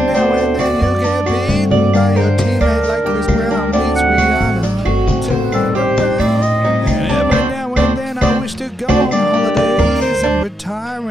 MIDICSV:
0, 0, Header, 1, 7, 480
1, 0, Start_track
1, 0, Key_signature, -2, "minor"
1, 0, Tempo, 448096
1, 159, Time_signature, 4, 2, 24, 8
1, 11182, End_track
2, 0, Start_track
2, 0, Title_t, "Clarinet"
2, 0, Program_c, 0, 71
2, 0, Note_on_c, 0, 72, 86
2, 125, Note_off_c, 0, 72, 0
2, 158, Note_on_c, 0, 72, 96
2, 605, Note_off_c, 0, 72, 0
2, 643, Note_on_c, 0, 74, 89
2, 864, Note_off_c, 0, 74, 0
2, 884, Note_on_c, 0, 74, 91
2, 1799, Note_off_c, 0, 74, 0
2, 2077, Note_on_c, 0, 74, 82
2, 2314, Note_on_c, 0, 72, 89
2, 2330, Note_off_c, 0, 74, 0
2, 2788, Note_off_c, 0, 72, 0
2, 2795, Note_on_c, 0, 70, 87
2, 3714, Note_off_c, 0, 70, 0
2, 3757, Note_on_c, 0, 70, 87
2, 3981, Note_off_c, 0, 70, 0
2, 3996, Note_on_c, 0, 74, 91
2, 4221, Note_off_c, 0, 74, 0
2, 4234, Note_on_c, 0, 78, 105
2, 4914, Note_off_c, 0, 78, 0
2, 5927, Note_on_c, 0, 69, 83
2, 6147, Note_off_c, 0, 69, 0
2, 6159, Note_on_c, 0, 72, 97
2, 6636, Note_on_c, 0, 74, 97
2, 6652, Note_off_c, 0, 72, 0
2, 6879, Note_on_c, 0, 75, 97
2, 6895, Note_off_c, 0, 74, 0
2, 7360, Note_off_c, 0, 75, 0
2, 7601, Note_on_c, 0, 74, 105
2, 7824, Note_off_c, 0, 74, 0
2, 7839, Note_on_c, 0, 74, 96
2, 7954, Note_off_c, 0, 74, 0
2, 8322, Note_on_c, 0, 74, 95
2, 8437, Note_off_c, 0, 74, 0
2, 8807, Note_on_c, 0, 74, 94
2, 8920, Note_off_c, 0, 74, 0
2, 9526, Note_on_c, 0, 74, 97
2, 9640, Note_off_c, 0, 74, 0
2, 9770, Note_on_c, 0, 74, 115
2, 10212, Note_off_c, 0, 74, 0
2, 10245, Note_on_c, 0, 74, 112
2, 10689, Note_off_c, 0, 74, 0
2, 10728, Note_on_c, 0, 72, 103
2, 11182, Note_off_c, 0, 72, 0
2, 11182, End_track
3, 0, Start_track
3, 0, Title_t, "Cuban tres"
3, 0, Program_c, 1, 25
3, 0, Note_on_c, 1, 62, 83
3, 143, Note_off_c, 1, 62, 0
3, 156, Note_on_c, 1, 62, 75
3, 623, Note_off_c, 1, 62, 0
3, 636, Note_on_c, 1, 66, 66
3, 1103, Note_off_c, 1, 66, 0
3, 1113, Note_on_c, 1, 62, 67
3, 1349, Note_off_c, 1, 62, 0
3, 1352, Note_on_c, 1, 66, 69
3, 1821, Note_off_c, 1, 66, 0
3, 1835, Note_on_c, 1, 74, 66
3, 2303, Note_off_c, 1, 74, 0
3, 2315, Note_on_c, 1, 70, 68
3, 2782, Note_off_c, 1, 70, 0
3, 2793, Note_on_c, 1, 62, 75
3, 3262, Note_off_c, 1, 62, 0
3, 3277, Note_on_c, 1, 67, 73
3, 3744, Note_off_c, 1, 67, 0
3, 3758, Note_on_c, 1, 62, 78
3, 3986, Note_off_c, 1, 62, 0
3, 3999, Note_on_c, 1, 62, 75
3, 4465, Note_off_c, 1, 62, 0
3, 4479, Note_on_c, 1, 66, 63
3, 4945, Note_off_c, 1, 66, 0
3, 4961, Note_on_c, 1, 62, 72
3, 5193, Note_off_c, 1, 62, 0
3, 5200, Note_on_c, 1, 66, 72
3, 5666, Note_off_c, 1, 66, 0
3, 5678, Note_on_c, 1, 72, 73
3, 6144, Note_off_c, 1, 72, 0
3, 6160, Note_on_c, 1, 67, 74
3, 6626, Note_off_c, 1, 67, 0
3, 6639, Note_on_c, 1, 60, 82
3, 7105, Note_off_c, 1, 60, 0
3, 7118, Note_on_c, 1, 63, 70
3, 7585, Note_off_c, 1, 63, 0
3, 7597, Note_on_c, 1, 62, 82
3, 7829, Note_off_c, 1, 62, 0
3, 7839, Note_on_c, 1, 60, 97
3, 7844, Note_on_c, 1, 62, 89
3, 7847, Note_on_c, 1, 66, 81
3, 7995, Note_off_c, 1, 60, 0
3, 7995, Note_off_c, 1, 62, 0
3, 7995, Note_off_c, 1, 66, 0
3, 8320, Note_on_c, 1, 60, 99
3, 8324, Note_on_c, 1, 62, 86
3, 8326, Note_on_c, 1, 66, 76
3, 8474, Note_off_c, 1, 66, 0
3, 8475, Note_off_c, 1, 60, 0
3, 8475, Note_off_c, 1, 62, 0
3, 8798, Note_on_c, 1, 60, 89
3, 8802, Note_on_c, 1, 62, 81
3, 8807, Note_on_c, 1, 66, 82
3, 8954, Note_off_c, 1, 60, 0
3, 8954, Note_off_c, 1, 62, 0
3, 8954, Note_off_c, 1, 66, 0
3, 9518, Note_on_c, 1, 66, 87
3, 9522, Note_on_c, 1, 62, 88
3, 9527, Note_on_c, 1, 60, 83
3, 9674, Note_off_c, 1, 60, 0
3, 9674, Note_off_c, 1, 62, 0
3, 9675, Note_off_c, 1, 66, 0
3, 10002, Note_on_c, 1, 67, 82
3, 10467, Note_off_c, 1, 67, 0
3, 10484, Note_on_c, 1, 70, 76
3, 10948, Note_off_c, 1, 70, 0
3, 10963, Note_on_c, 1, 62, 89
3, 11182, Note_off_c, 1, 62, 0
3, 11182, End_track
4, 0, Start_track
4, 0, Title_t, "Steel-string acoustic guitar"
4, 0, Program_c, 2, 25
4, 0, Note_on_c, 2, 55, 57
4, 0, Note_on_c, 2, 60, 62
4, 0, Note_on_c, 2, 67, 64
4, 147, Note_off_c, 2, 67, 0
4, 153, Note_off_c, 2, 60, 0
4, 156, Note_on_c, 2, 50, 70
4, 157, Note_off_c, 2, 55, 0
4, 167, Note_on_c, 2, 57, 80
4, 172, Note_on_c, 2, 60, 77
4, 176, Note_on_c, 2, 66, 83
4, 611, Note_off_c, 2, 50, 0
4, 621, Note_off_c, 2, 57, 0
4, 624, Note_on_c, 2, 50, 47
4, 628, Note_off_c, 2, 60, 0
4, 634, Note_off_c, 2, 66, 0
4, 634, Note_on_c, 2, 57, 52
4, 640, Note_on_c, 2, 60, 53
4, 647, Note_on_c, 2, 66, 58
4, 1102, Note_off_c, 2, 50, 0
4, 1107, Note_off_c, 2, 57, 0
4, 1110, Note_off_c, 2, 60, 0
4, 1111, Note_off_c, 2, 66, 0
4, 1347, Note_on_c, 2, 66, 72
4, 1362, Note_on_c, 2, 60, 65
4, 1372, Note_on_c, 2, 57, 50
4, 1583, Note_off_c, 2, 57, 0
4, 1583, Note_off_c, 2, 66, 0
4, 1586, Note_on_c, 2, 50, 48
4, 1588, Note_off_c, 2, 60, 0
4, 1596, Note_on_c, 2, 57, 51
4, 1600, Note_on_c, 2, 60, 46
4, 1607, Note_on_c, 2, 66, 50
4, 1812, Note_off_c, 2, 66, 0
4, 1823, Note_off_c, 2, 50, 0
4, 1824, Note_off_c, 2, 60, 0
4, 1825, Note_on_c, 2, 66, 66
4, 1828, Note_off_c, 2, 57, 0
4, 1837, Note_on_c, 2, 60, 61
4, 1846, Note_on_c, 2, 57, 53
4, 2062, Note_off_c, 2, 66, 0
4, 2067, Note_on_c, 2, 50, 68
4, 2068, Note_off_c, 2, 60, 0
4, 2073, Note_off_c, 2, 57, 0
4, 2076, Note_on_c, 2, 55, 73
4, 2082, Note_on_c, 2, 58, 71
4, 2088, Note_on_c, 2, 62, 73
4, 2092, Note_on_c, 2, 67, 75
4, 2536, Note_off_c, 2, 55, 0
4, 2541, Note_off_c, 2, 58, 0
4, 2543, Note_off_c, 2, 50, 0
4, 2548, Note_off_c, 2, 62, 0
4, 2549, Note_on_c, 2, 55, 47
4, 2554, Note_on_c, 2, 58, 47
4, 2556, Note_off_c, 2, 67, 0
4, 2561, Note_on_c, 2, 62, 53
4, 2569, Note_on_c, 2, 67, 56
4, 3018, Note_off_c, 2, 55, 0
4, 3020, Note_off_c, 2, 58, 0
4, 3022, Note_off_c, 2, 62, 0
4, 3025, Note_off_c, 2, 67, 0
4, 3265, Note_on_c, 2, 67, 68
4, 3272, Note_on_c, 2, 62, 59
4, 3280, Note_on_c, 2, 58, 56
4, 3286, Note_on_c, 2, 55, 52
4, 3495, Note_off_c, 2, 55, 0
4, 3503, Note_off_c, 2, 58, 0
4, 3503, Note_off_c, 2, 67, 0
4, 3506, Note_off_c, 2, 62, 0
4, 3508, Note_on_c, 2, 55, 52
4, 3516, Note_on_c, 2, 58, 49
4, 3523, Note_on_c, 2, 62, 54
4, 3528, Note_on_c, 2, 67, 52
4, 3733, Note_off_c, 2, 67, 0
4, 3742, Note_off_c, 2, 62, 0
4, 3744, Note_off_c, 2, 55, 0
4, 3746, Note_on_c, 2, 67, 63
4, 3748, Note_off_c, 2, 58, 0
4, 3755, Note_on_c, 2, 62, 60
4, 3761, Note_on_c, 2, 58, 55
4, 3770, Note_on_c, 2, 55, 59
4, 3983, Note_off_c, 2, 67, 0
4, 3985, Note_off_c, 2, 55, 0
4, 3988, Note_off_c, 2, 62, 0
4, 3989, Note_on_c, 2, 50, 70
4, 3991, Note_off_c, 2, 58, 0
4, 3998, Note_on_c, 2, 57, 77
4, 4007, Note_on_c, 2, 60, 75
4, 4014, Note_on_c, 2, 66, 79
4, 4465, Note_off_c, 2, 50, 0
4, 4469, Note_off_c, 2, 57, 0
4, 4473, Note_off_c, 2, 60, 0
4, 4477, Note_off_c, 2, 66, 0
4, 4477, Note_on_c, 2, 50, 50
4, 4485, Note_on_c, 2, 57, 56
4, 4492, Note_on_c, 2, 60, 57
4, 4498, Note_on_c, 2, 66, 49
4, 4946, Note_off_c, 2, 50, 0
4, 4952, Note_off_c, 2, 57, 0
4, 4954, Note_off_c, 2, 60, 0
4, 4959, Note_off_c, 2, 66, 0
4, 5197, Note_on_c, 2, 66, 70
4, 5211, Note_on_c, 2, 60, 62
4, 5219, Note_on_c, 2, 57, 57
4, 5428, Note_off_c, 2, 66, 0
4, 5433, Note_off_c, 2, 57, 0
4, 5435, Note_off_c, 2, 60, 0
4, 5440, Note_on_c, 2, 50, 46
4, 5446, Note_on_c, 2, 57, 52
4, 5455, Note_on_c, 2, 60, 55
4, 5459, Note_on_c, 2, 66, 54
4, 5664, Note_off_c, 2, 66, 0
4, 5670, Note_off_c, 2, 50, 0
4, 5673, Note_off_c, 2, 57, 0
4, 5677, Note_on_c, 2, 66, 69
4, 5678, Note_off_c, 2, 60, 0
4, 5689, Note_on_c, 2, 60, 65
4, 5700, Note_on_c, 2, 57, 60
4, 5909, Note_off_c, 2, 66, 0
4, 5915, Note_off_c, 2, 60, 0
4, 5920, Note_off_c, 2, 57, 0
4, 5921, Note_on_c, 2, 51, 76
4, 5928, Note_on_c, 2, 55, 73
4, 5934, Note_on_c, 2, 60, 74
4, 5943, Note_on_c, 2, 67, 77
4, 6386, Note_off_c, 2, 51, 0
4, 6394, Note_off_c, 2, 55, 0
4, 6397, Note_off_c, 2, 60, 0
4, 6399, Note_on_c, 2, 51, 47
4, 6402, Note_off_c, 2, 67, 0
4, 6407, Note_on_c, 2, 55, 51
4, 6415, Note_on_c, 2, 60, 52
4, 6423, Note_on_c, 2, 67, 59
4, 6866, Note_off_c, 2, 51, 0
4, 6871, Note_off_c, 2, 55, 0
4, 6876, Note_off_c, 2, 60, 0
4, 6879, Note_off_c, 2, 67, 0
4, 7119, Note_on_c, 2, 67, 63
4, 7131, Note_on_c, 2, 60, 65
4, 7142, Note_on_c, 2, 55, 56
4, 7350, Note_off_c, 2, 67, 0
4, 7351, Note_off_c, 2, 55, 0
4, 7355, Note_on_c, 2, 51, 51
4, 7356, Note_off_c, 2, 60, 0
4, 7364, Note_on_c, 2, 55, 50
4, 7374, Note_on_c, 2, 60, 51
4, 7376, Note_on_c, 2, 67, 54
4, 7585, Note_off_c, 2, 67, 0
4, 7588, Note_off_c, 2, 51, 0
4, 7593, Note_off_c, 2, 55, 0
4, 7595, Note_off_c, 2, 60, 0
4, 7597, Note_on_c, 2, 67, 67
4, 7608, Note_on_c, 2, 60, 66
4, 7619, Note_on_c, 2, 55, 56
4, 7829, Note_off_c, 2, 60, 0
4, 7830, Note_off_c, 2, 67, 0
4, 7837, Note_on_c, 2, 57, 101
4, 7838, Note_off_c, 2, 55, 0
4, 7842, Note_on_c, 2, 60, 96
4, 7844, Note_on_c, 2, 62, 93
4, 7993, Note_off_c, 2, 57, 0
4, 7995, Note_off_c, 2, 60, 0
4, 7995, Note_off_c, 2, 62, 0
4, 8318, Note_on_c, 2, 57, 98
4, 8323, Note_on_c, 2, 60, 93
4, 8325, Note_on_c, 2, 62, 96
4, 8474, Note_off_c, 2, 57, 0
4, 8474, Note_off_c, 2, 62, 0
4, 8475, Note_off_c, 2, 60, 0
4, 8802, Note_on_c, 2, 57, 89
4, 8804, Note_on_c, 2, 60, 90
4, 8810, Note_on_c, 2, 62, 90
4, 8955, Note_off_c, 2, 60, 0
4, 8955, Note_off_c, 2, 62, 0
4, 8958, Note_off_c, 2, 57, 0
4, 9514, Note_on_c, 2, 57, 96
4, 9520, Note_on_c, 2, 60, 100
4, 9522, Note_on_c, 2, 62, 95
4, 9672, Note_off_c, 2, 57, 0
4, 9673, Note_off_c, 2, 60, 0
4, 9673, Note_off_c, 2, 62, 0
4, 9754, Note_on_c, 2, 50, 75
4, 9762, Note_on_c, 2, 55, 74
4, 9766, Note_on_c, 2, 58, 80
4, 9771, Note_on_c, 2, 62, 85
4, 9775, Note_on_c, 2, 67, 86
4, 9986, Note_off_c, 2, 67, 0
4, 9988, Note_off_c, 2, 50, 0
4, 9992, Note_off_c, 2, 55, 0
4, 9993, Note_off_c, 2, 62, 0
4, 9994, Note_off_c, 2, 58, 0
4, 9999, Note_on_c, 2, 67, 76
4, 10006, Note_on_c, 2, 62, 72
4, 10015, Note_on_c, 2, 58, 65
4, 10018, Note_on_c, 2, 55, 61
4, 10709, Note_off_c, 2, 58, 0
4, 10710, Note_off_c, 2, 55, 0
4, 10710, Note_off_c, 2, 67, 0
4, 10721, Note_off_c, 2, 62, 0
4, 11182, End_track
5, 0, Start_track
5, 0, Title_t, "Upright bass"
5, 0, Program_c, 3, 32
5, 0, Note_on_c, 3, 38, 87
5, 809, Note_off_c, 3, 38, 0
5, 871, Note_on_c, 3, 42, 89
5, 1552, Note_off_c, 3, 42, 0
5, 1592, Note_on_c, 3, 43, 90
5, 2728, Note_off_c, 3, 43, 0
5, 2791, Note_on_c, 3, 38, 88
5, 3472, Note_off_c, 3, 38, 0
5, 3514, Note_on_c, 3, 38, 86
5, 4650, Note_off_c, 3, 38, 0
5, 4719, Note_on_c, 3, 33, 88
5, 5166, Note_off_c, 3, 33, 0
5, 5195, Note_on_c, 3, 31, 71
5, 5420, Note_off_c, 3, 31, 0
5, 5435, Note_on_c, 3, 33, 86
5, 6571, Note_off_c, 3, 33, 0
5, 6634, Note_on_c, 3, 45, 94
5, 7315, Note_off_c, 3, 45, 0
5, 7356, Note_on_c, 3, 38, 91
5, 7805, Note_off_c, 3, 38, 0
5, 7831, Note_on_c, 3, 38, 93
5, 8014, Note_off_c, 3, 38, 0
5, 8314, Note_on_c, 3, 38, 98
5, 8496, Note_off_c, 3, 38, 0
5, 8798, Note_on_c, 3, 38, 91
5, 8978, Note_off_c, 3, 38, 0
5, 9521, Note_on_c, 3, 38, 92
5, 9699, Note_off_c, 3, 38, 0
5, 10479, Note_on_c, 3, 38, 95
5, 11156, Note_off_c, 3, 38, 0
5, 11182, End_track
6, 0, Start_track
6, 0, Title_t, "Muted steel-string acoustic guitar strokes"
6, 1113, Note_on_c, 9, 29, 57
6, 1220, Note_off_c, 9, 29, 0
6, 3027, Note_on_c, 9, 29, 55
6, 3135, Note_off_c, 9, 29, 0
6, 4959, Note_on_c, 9, 29, 59
6, 5066, Note_off_c, 9, 29, 0
6, 6878, Note_on_c, 9, 29, 55
6, 6986, Note_off_c, 9, 29, 0
6, 10719, Note_on_c, 9, 29, 59
6, 10826, Note_off_c, 9, 29, 0
6, 11182, End_track
7, 0, Start_track
7, 0, Title_t, "Drums"
7, 154, Note_on_c, 9, 63, 33
7, 162, Note_on_c, 9, 70, 66
7, 261, Note_off_c, 9, 63, 0
7, 270, Note_off_c, 9, 70, 0
7, 392, Note_on_c, 9, 63, 36
7, 400, Note_on_c, 9, 70, 57
7, 499, Note_off_c, 9, 63, 0
7, 508, Note_off_c, 9, 70, 0
7, 631, Note_on_c, 9, 63, 53
7, 634, Note_on_c, 9, 75, 62
7, 643, Note_on_c, 9, 70, 68
7, 738, Note_off_c, 9, 63, 0
7, 742, Note_off_c, 9, 75, 0
7, 750, Note_off_c, 9, 70, 0
7, 873, Note_on_c, 9, 63, 32
7, 884, Note_on_c, 9, 70, 28
7, 980, Note_off_c, 9, 63, 0
7, 991, Note_off_c, 9, 70, 0
7, 1111, Note_on_c, 9, 63, 32
7, 1118, Note_on_c, 9, 70, 68
7, 1218, Note_off_c, 9, 63, 0
7, 1225, Note_off_c, 9, 70, 0
7, 1354, Note_on_c, 9, 63, 34
7, 1354, Note_on_c, 9, 75, 68
7, 1361, Note_on_c, 9, 70, 61
7, 1461, Note_off_c, 9, 63, 0
7, 1461, Note_off_c, 9, 75, 0
7, 1469, Note_off_c, 9, 70, 0
7, 1588, Note_on_c, 9, 63, 77
7, 1602, Note_on_c, 9, 70, 72
7, 1695, Note_off_c, 9, 63, 0
7, 1709, Note_off_c, 9, 70, 0
7, 1834, Note_on_c, 9, 63, 72
7, 1842, Note_on_c, 9, 70, 29
7, 1941, Note_off_c, 9, 63, 0
7, 1949, Note_off_c, 9, 70, 0
7, 2073, Note_on_c, 9, 75, 65
7, 2079, Note_on_c, 9, 63, 34
7, 2081, Note_on_c, 9, 70, 68
7, 2180, Note_off_c, 9, 75, 0
7, 2186, Note_off_c, 9, 63, 0
7, 2188, Note_off_c, 9, 70, 0
7, 2318, Note_on_c, 9, 63, 36
7, 2319, Note_on_c, 9, 70, 56
7, 2425, Note_off_c, 9, 63, 0
7, 2426, Note_off_c, 9, 70, 0
7, 2558, Note_on_c, 9, 63, 87
7, 2558, Note_on_c, 9, 70, 69
7, 2665, Note_off_c, 9, 63, 0
7, 2665, Note_off_c, 9, 70, 0
7, 2793, Note_on_c, 9, 75, 58
7, 2796, Note_on_c, 9, 63, 33
7, 2798, Note_on_c, 9, 70, 29
7, 2900, Note_off_c, 9, 75, 0
7, 2904, Note_off_c, 9, 63, 0
7, 2905, Note_off_c, 9, 70, 0
7, 3034, Note_on_c, 9, 63, 33
7, 3039, Note_on_c, 9, 70, 62
7, 3141, Note_off_c, 9, 63, 0
7, 3146, Note_off_c, 9, 70, 0
7, 3275, Note_on_c, 9, 63, 33
7, 3383, Note_off_c, 9, 63, 0
7, 3516, Note_on_c, 9, 63, 76
7, 3517, Note_on_c, 9, 70, 65
7, 3521, Note_on_c, 9, 75, 65
7, 3624, Note_off_c, 9, 63, 0
7, 3624, Note_off_c, 9, 70, 0
7, 3628, Note_off_c, 9, 75, 0
7, 3764, Note_on_c, 9, 70, 28
7, 3871, Note_off_c, 9, 70, 0
7, 3996, Note_on_c, 9, 70, 69
7, 4001, Note_on_c, 9, 63, 34
7, 4103, Note_off_c, 9, 70, 0
7, 4108, Note_off_c, 9, 63, 0
7, 4242, Note_on_c, 9, 63, 34
7, 4349, Note_off_c, 9, 63, 0
7, 4478, Note_on_c, 9, 63, 58
7, 4480, Note_on_c, 9, 75, 68
7, 4482, Note_on_c, 9, 70, 71
7, 4585, Note_off_c, 9, 63, 0
7, 4587, Note_off_c, 9, 75, 0
7, 4590, Note_off_c, 9, 70, 0
7, 4719, Note_on_c, 9, 63, 34
7, 4721, Note_on_c, 9, 70, 29
7, 4826, Note_off_c, 9, 63, 0
7, 4828, Note_off_c, 9, 70, 0
7, 4961, Note_on_c, 9, 63, 32
7, 4962, Note_on_c, 9, 70, 66
7, 5068, Note_off_c, 9, 63, 0
7, 5069, Note_off_c, 9, 70, 0
7, 5198, Note_on_c, 9, 63, 32
7, 5201, Note_on_c, 9, 75, 69
7, 5305, Note_off_c, 9, 63, 0
7, 5308, Note_off_c, 9, 75, 0
7, 5437, Note_on_c, 9, 63, 82
7, 5440, Note_on_c, 9, 70, 72
7, 5544, Note_off_c, 9, 63, 0
7, 5547, Note_off_c, 9, 70, 0
7, 5679, Note_on_c, 9, 70, 29
7, 5681, Note_on_c, 9, 63, 70
7, 5787, Note_off_c, 9, 70, 0
7, 5788, Note_off_c, 9, 63, 0
7, 5917, Note_on_c, 9, 70, 72
7, 5917, Note_on_c, 9, 75, 67
7, 5924, Note_on_c, 9, 63, 34
7, 6024, Note_off_c, 9, 70, 0
7, 6024, Note_off_c, 9, 75, 0
7, 6031, Note_off_c, 9, 63, 0
7, 6168, Note_on_c, 9, 63, 37
7, 6275, Note_off_c, 9, 63, 0
7, 6398, Note_on_c, 9, 70, 72
7, 6403, Note_on_c, 9, 63, 92
7, 6505, Note_off_c, 9, 70, 0
7, 6510, Note_off_c, 9, 63, 0
7, 6639, Note_on_c, 9, 75, 61
7, 6641, Note_on_c, 9, 70, 29
7, 6643, Note_on_c, 9, 63, 32
7, 6747, Note_off_c, 9, 75, 0
7, 6748, Note_off_c, 9, 70, 0
7, 6750, Note_off_c, 9, 63, 0
7, 6881, Note_on_c, 9, 70, 65
7, 6886, Note_on_c, 9, 63, 32
7, 6988, Note_off_c, 9, 70, 0
7, 6993, Note_off_c, 9, 63, 0
7, 7126, Note_on_c, 9, 63, 34
7, 7233, Note_off_c, 9, 63, 0
7, 7360, Note_on_c, 9, 75, 65
7, 7361, Note_on_c, 9, 70, 73
7, 7363, Note_on_c, 9, 63, 78
7, 7468, Note_off_c, 9, 75, 0
7, 7469, Note_off_c, 9, 70, 0
7, 7470, Note_off_c, 9, 63, 0
7, 7599, Note_on_c, 9, 63, 69
7, 7603, Note_on_c, 9, 70, 29
7, 7706, Note_off_c, 9, 63, 0
7, 7710, Note_off_c, 9, 70, 0
7, 7835, Note_on_c, 9, 75, 97
7, 7842, Note_on_c, 9, 70, 95
7, 7844, Note_on_c, 9, 63, 94
7, 7942, Note_off_c, 9, 75, 0
7, 7949, Note_off_c, 9, 70, 0
7, 7952, Note_off_c, 9, 63, 0
7, 8317, Note_on_c, 9, 75, 97
7, 8322, Note_on_c, 9, 63, 92
7, 8322, Note_on_c, 9, 70, 94
7, 8424, Note_off_c, 9, 75, 0
7, 8429, Note_off_c, 9, 63, 0
7, 8429, Note_off_c, 9, 70, 0
7, 8798, Note_on_c, 9, 75, 92
7, 8804, Note_on_c, 9, 63, 97
7, 8806, Note_on_c, 9, 70, 91
7, 8905, Note_off_c, 9, 75, 0
7, 8911, Note_off_c, 9, 63, 0
7, 8913, Note_off_c, 9, 70, 0
7, 9521, Note_on_c, 9, 75, 95
7, 9527, Note_on_c, 9, 63, 97
7, 9528, Note_on_c, 9, 70, 95
7, 9628, Note_off_c, 9, 75, 0
7, 9634, Note_off_c, 9, 63, 0
7, 9635, Note_off_c, 9, 70, 0
7, 9761, Note_on_c, 9, 75, 68
7, 9766, Note_on_c, 9, 70, 89
7, 9771, Note_on_c, 9, 63, 37
7, 9868, Note_off_c, 9, 75, 0
7, 9873, Note_off_c, 9, 70, 0
7, 9878, Note_off_c, 9, 63, 0
7, 10009, Note_on_c, 9, 70, 28
7, 10015, Note_on_c, 9, 63, 38
7, 10116, Note_off_c, 9, 70, 0
7, 10122, Note_off_c, 9, 63, 0
7, 10250, Note_on_c, 9, 63, 97
7, 10254, Note_on_c, 9, 70, 30
7, 10357, Note_off_c, 9, 63, 0
7, 10361, Note_off_c, 9, 70, 0
7, 10483, Note_on_c, 9, 75, 65
7, 10486, Note_on_c, 9, 70, 76
7, 10490, Note_on_c, 9, 63, 34
7, 10490, Note_on_c, 9, 64, 87
7, 10590, Note_off_c, 9, 75, 0
7, 10593, Note_off_c, 9, 70, 0
7, 10597, Note_off_c, 9, 63, 0
7, 10597, Note_off_c, 9, 64, 0
7, 10722, Note_on_c, 9, 70, 87
7, 10731, Note_on_c, 9, 63, 34
7, 10829, Note_off_c, 9, 70, 0
7, 10838, Note_off_c, 9, 63, 0
7, 10964, Note_on_c, 9, 70, 29
7, 10971, Note_on_c, 9, 63, 35
7, 11071, Note_off_c, 9, 70, 0
7, 11078, Note_off_c, 9, 63, 0
7, 11182, End_track
0, 0, End_of_file